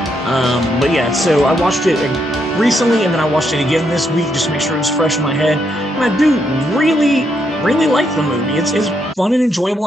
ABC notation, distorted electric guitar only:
X:1
M:4/4
L:1/8
Q:1/4=158
K:Ddor
V:1 name="Distorted electric guitar" clef=bass
[F,,C,F,]2 [F,,C,F,] [F,,C,F,] [F,,C,F,]2 [F,,C,F,] [F,,C,F,] | [D,A,D]2 [D,A,D] [D,A,D] [D,A,D]2 [D,A,D] [D,A,D] | [K:G] [E,,B,,E,]6- [E,,B,,E,] [E,,B,,E,] | [G,,D,G,]6- [G,,D,G,] [D,A,D]- |
[D,A,D]6 [D,A,D] [G,,D,G,]- | [G,,D,G,]6 [G,,D,G,] z |]